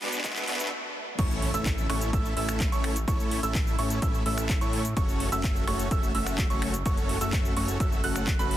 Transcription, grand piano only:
1.19 1.51 C#6 medium
1.54 1.87 E6 loud
1.90 2.10 C#6 medium
2.13 2.34 E6 medium
2.37 2.69 E6 loud
2.72 2.96 C#6 medium
3.08 3.40 C#6 medium
3.43 3.76 E6 loud
3.79 3.99 C#6 loud
4.02 4.23 E6 medium
4.26 4.58 E6 loud
4.61 4.85 C#6 medium
4.97 5.29 C#6 medium
5.32 5.65 E6 loud
5.68 5.88 C#6 medium
5.91 6.12 E6 medium
6.15 6.47 E6 loud
6.50 6.74 C#6 medium
6.86 7.18 C#6 medium
7.21 7.54 E6 loud
7.57 7.77 C#6 medium
7.80 8.01 E6 medium
8.04 8.28 F#6 loud
8.39 8.56 B5 loud

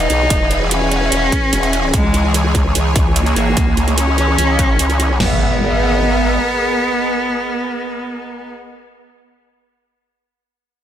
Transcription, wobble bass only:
0.10 0.29 B1 medium
0.30 1.10 E1 loud
1.12 1.31 E1 loud
1.53 1.92 E1 medium
1.94 2.74 C#2 loud
2.75 2.94 C#2 loud
2.96 3.35 C#2 medium
3.36 3.55 G#1 medium
3.57 4.37 C#2 loud
4.38 4.78 C#2 loud
4.79 5.18 C#2 medium
5.20 6.39 G#1 medium

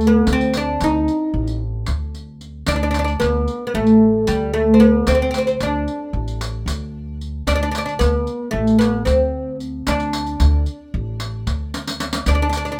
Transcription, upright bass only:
0.00 0.23 D2 medium
0.27 0.78 D2 medium
0.81 1.06 D2 medium
1.34 1.84 A1 medium
1.88 2.63 D2 medium
2.67 3.18 D2 medium
3.21 3.46 D2 medium
3.74 4.24 A1 medium
4.28 5.03 D2 medium
5.07 5.57 D2 medium
5.60 5.85 D2 medium
6.13 6.64 A1 medium
6.66 7.42 D2 medium
7.47 7.97 D2 medium
8.00 8.25 D2 medium
8.53 9.03 A1 medium
9.06 9.82 D2 medium
9.87 10.37 D2 medium
10.40 10.65 D2 medium
10.94 11.44 A1 medium
11.47 12.22 D2 medium
12.26 12.76 D2 medium

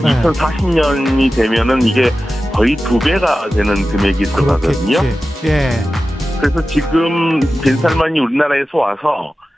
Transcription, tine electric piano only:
0.00 0.80 G#3 medium
0.00 0.80 C4 medium
0.00 0.81 C#4 medium
0.00 0.81 A#4 medium
0.83 1.05 G#3 medium
0.83 1.05 C4 medium
0.83 1.05 C#4 medium
0.83 1.05 A#4 medium
1.07 1.22 G#3 loud
1.07 1.23 C4 medium
1.07 1.23 C#4 medium
1.07 1.23 A#4 loud
1.55 2.75 G#3 medium
1.55 2.75 B3 medium
1.55 2.76 F#4 medium
1.55 2.76 A#4 medium
2.78 3.00 G#3 medium
2.78 3.00 B3 medium
2.78 3.00 F#4 medium
2.78 3.00 A#4 medium
3.02 3.18 G#3 loud
3.02 3.18 B3 medium
3.02 3.18 F#4 medium
3.02 3.18 A#4 loud
3.50 4.70 E3 medium
3.50 4.71 C#4 medium
3.50 4.71 D#4 medium
3.50 4.71 B4 medium
4.73 4.95 E3 medium
4.73 4.95 C#4 medium
4.73 4.95 D#4 medium
4.73 4.95 B4 medium
4.97 5.13 E3 loud
4.97 5.13 C#4 medium
4.97 5.13 D#4 medium
4.97 5.13 B4 loud
5.46 6.65 F3 medium
5.46 6.66 G#3 medium
5.46 6.66 D#4 medium
5.46 6.66 G4 medium
7.41 8.01 C#3 medium
7.41 8.01 A#3 medium
7.41 8.01 C4 medium
7.41 8.01 G#4 medium

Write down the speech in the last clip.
네. 2040년이 되면은 이게 거의 두 배가 되는 금액이 들어가거든요. 그렇겠지. 예. 그래서 지금 빈살만이 우리나라에서 와서